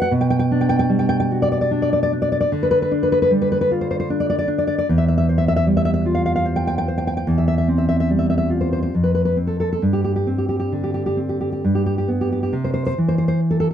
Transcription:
0.00 0.11 F#4 soft
0.00 0.11 B4 medium
0.00 0.12 F#5 medium
0.11 2.45 B2 medium
0.21 0.29 G5 medium
0.30 0.38 G5 medium
0.39 0.50 G5 medium
0.51 1.70 D4 medium
0.61 0.68 G5 medium
0.69 0.78 G5 medium
0.79 0.90 G5 medium
0.89 2.09 G3 medium
0.99 1.08 G5 medium
1.09 1.19 G5 medium
1.20 1.30 G5 medium
1.32 2.50 F#4 soft
1.42 1.51 D5 medium
1.52 1.60 D5 medium
1.61 1.70 D5 medium
1.71 2.12 D4 medium
1.82 1.91 D5 medium
1.93 2.01 D5 medium
2.03 2.11 D5 medium
2.13 2.51 D4 medium
2.22 2.30 D5 medium
2.32 2.39 D5 medium
2.41 2.50 D5 medium
2.52 4.82 D3 medium
2.63 2.70 B4 medium
2.71 2.80 B4 medium
2.82 2.91 B4 medium
2.91 4.09 D4 medium
3.03 3.11 B4 medium
3.12 3.21 B4 medium
3.22 3.31 B4 medium
3.31 4.47 G3 medium
3.42 3.50 B4 medium
3.52 3.60 B4 medium
3.61 3.70 B4 medium
3.71 4.86 F4 soft
3.81 3.90 C5 medium
3.91 3.98 C5 medium
4.00 4.08 C5 medium
4.10 4.47 D4 soft
4.20 4.28 D5 medium
4.30 4.37 D5 medium
4.39 4.47 D5 medium
4.48 4.85 D4 medium
4.58 4.66 D5 medium
4.67 4.76 D5 medium
4.78 4.86 D5 medium
4.89 7.24 E2 medium
4.98 5.06 E5 medium
5.08 5.16 E5 medium
5.18 5.26 E5 medium
5.29 6.44 C5 soft
5.38 5.46 E5 medium
5.48 5.55 E5 medium
5.56 5.65 E5 medium
5.67 6.86 G3 soft
5.77 5.84 E5 medium
5.85 5.92 E5 medium
6.05 7.26 F4 soft
6.15 6.24 F5 medium
6.26 6.34 F5 medium
6.36 6.45 F5 medium
6.45 6.87 C5 medium
6.56 6.65 G5 medium
6.67 6.76 G5 medium
6.78 6.86 G5 medium
6.88 7.27 C5 soft
6.98 7.06 G5 medium
7.07 7.16 G5 medium
7.17 7.26 G5 medium
7.27 8.90 E2 medium
7.38 7.47 E5 medium
7.48 7.57 E5 medium
7.58 7.67 E5 medium
7.68 8.93 C4 soft
7.78 7.87 E5 medium
7.89 7.98 E5 medium
8.00 8.09 E5 medium
8.10 8.94 G3 soft
8.19 8.29 E5 medium
8.30 8.37 E5 medium
8.38 8.49 E5 medium
8.50 8.93 F4 soft
8.61 8.71 C5 medium
8.73 8.81 C5 medium
8.83 8.93 C5 medium
8.95 9.80 F2 soft
9.03 9.13 B4 medium
9.15 9.24 B4 medium
9.25 9.36 B4 medium
9.37 9.81 C4 soft
9.47 9.59 A4 medium
9.60 9.71 A4 medium
9.73 9.83 A4 medium
9.82 11.60 G2 soft
9.93 10.03 G4 soft
10.04 10.15 G4 soft
10.16 10.27 G4 soft
10.27 11.15 C4 soft
10.38 10.48 G4 soft
10.49 10.58 G4 medium
10.59 10.72 G4 soft
10.72 11.63 D3 soft
10.84 10.93 G4 soft
10.94 11.05 G4 soft
11.06 11.18 G4 soft
11.17 11.63 C4 soft
11.29 11.39 G4 soft
11.41 11.51 G4 soft
11.52 11.64 G4 soft
11.64 12.51 G2 soft
11.75 11.85 G4 soft
11.86 11.97 G4 soft
11.98 12.09 G4 soft
12.08 12.53 B3 soft
12.21 12.31 G4 soft
12.32 12.42 G4 soft
12.43 12.54 G4 soft
12.53 12.96 C3 medium
12.64 12.72 C5 medium
12.74 12.85 C5 medium
12.86 12.97 C5 medium
12.98 13.74 E3 soft
13.08 13.17 C5 medium
13.18 13.27 C5 medium
13.28 13.40 C5 medium
13.51 13.59 A4 medium
13.60 13.69 A4 medium
13.71 13.74 A4 medium

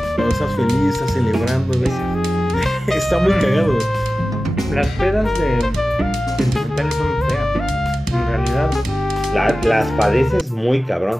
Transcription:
0.00 0.27 D#2 medium
0.00 0.16 D5 medium
0.18 0.30 F3 soft
0.18 0.30 A#3 medium
0.18 0.30 D4 medium
0.18 0.60 C5 medium
0.30 0.91 G2 medium
0.30 kick soft
0.30 ride soft
0.58 1.35 A#4 medium
0.69 hi-hat pedal soft
0.69 ride soft
0.95 muted upright bass stroke soft
0.95 ride soft
1.08 1.82 F#2 medium
1.08 kick soft
1.08 ride soft
1.34 1.46 F#3 medium
1.34 1.46 A#3 medium
1.34 1.46 E4 soft
1.34 1.46 G#4 medium
1.47 hi-hat pedal soft
1.47 ride soft
1.73 ride soft
1.85 2.59 F2 medium
1.85 2.45 F3 soft
1.85 2.45 C4 soft
1.85 2.45 D#4 soft
1.85 2.45 G#4 soft
1.85 kick soft
1.85 ride soft
1.89 2.16 G4 medium
2.15 2.55 G#4 medium
2.24 hi-hat pedal soft
2.24 ride medium
2.50 ride soft
2.54 2.65 A#4 medium
2.62 3.23 C2 medium
2.62 2.77 C5 medium
2.62 kick soft
2.62 ride soft
2.91 3.26 D#5 medium
3.01 hi-hat pedal soft
3.01 ride soft
3.27 3.40 G#1 medium
3.27 3.69 D5 medium
3.40 4.15 A1 medium
3.40 3.63 G3 soft
3.40 3.64 C4 soft
3.40 3.64 D#4 medium
3.40 kick soft
3.40 ride soft
3.68 4.45 C5 medium
3.80 hi-hat pedal soft
3.80 ride soft
4.06 ride soft
4.18 4.92 G#1 medium
4.18 high tom soft
4.32 mid tom soft
4.45 floor tom medium
4.57 4.80 G#3 soft
4.57 4.81 C4 soft
4.57 4.81 F#4 soft
4.57 4.81 A#4 soft
4.57 snare soft
4.57 hi-hat pedal soft
4.83 kick medium
4.83 crash medium
4.96 5.70 G1 medium
4.96 5.10 G4 medium
4.96 kick soft
5.25 5.60 A#4 medium
5.35 hi-hat pedal soft
5.35 ride medium
5.60 5.68 C5 medium
5.60 ride soft
5.74 6.48 A#1 medium
5.74 6.03 D5 medium
5.74 kick soft
5.74 ride soft
5.99 6.11 G3 soft
5.99 6.11 D4 medium
5.99 6.12 F4 medium
5.99 6.12 A#4 medium
5.99 6.39 F5 medium
5.99 kick soft
6.14 hi-hat pedal soft
6.14 ride medium
6.26 snare soft
6.38 6.50 D3 medium
6.38 6.51 G#3 medium
6.38 6.51 C4 medium
6.38 6.51 F4 soft
6.38 snare soft
6.38 ride soft
6.51 7.00 D2 medium
6.51 kick soft
6.51 ride soft
6.56 6.62 G#4 medium
6.69 6.82 G#4 medium
6.77 7.23 A#4 medium
6.77 ride soft
6.91 hi-hat pedal soft
6.91 ride medium
7.02 7.15 F2 soft
7.16 7.28 D2 medium
7.22 7.36 C5 medium
7.29 7.66 G1 medium
7.29 kick soft
7.29 ride soft
7.34 7.61 D5 medium
7.55 7.67 F3 medium
7.55 7.67 B3 medium
7.55 7.67 D4 medium
7.60 7.96 F5 medium
7.67 8.04 C#2 medium
7.67 hi-hat pedal soft
7.67 ride soft
7.94 ride soft
8.07 8.81 C2 medium
8.07 kick soft
8.07 ride medium
8.12 8.39 F4 medium
8.37 8.74 G4 medium
8.46 hi-hat pedal soft
8.46 ride soft
8.72 8.80 G#4 medium
8.72 snare soft
8.72 ride soft
8.84 9.58 G1 medium
8.84 9.55 G4 medium
8.84 kick soft
8.84 ride medium
9.10 ride soft
9.24 hi-hat pedal soft
9.24 ride medium
9.49 9.98 D3 medium
9.49 9.98 C4 medium
9.49 9.99 F4 medium
9.49 9.99 G#4 medium
9.49 ride soft
9.53 9.65 F4 medium
9.62 10.36 D2 medium
9.62 9.72 G#4 medium
9.62 kick soft
9.62 ride soft
9.80 9.92 A4 medium
9.90 10.28 A#4 medium
10.01 hi-hat pedal soft
10.01 ride soft
10.30 10.41 B4 medium

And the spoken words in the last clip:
cuando estás feliz, estás celebrando, güey. Está muy Mm. cagado, güey. Las pedas de sentimentales son feas. En realidad, La- las padeces muy cabrón.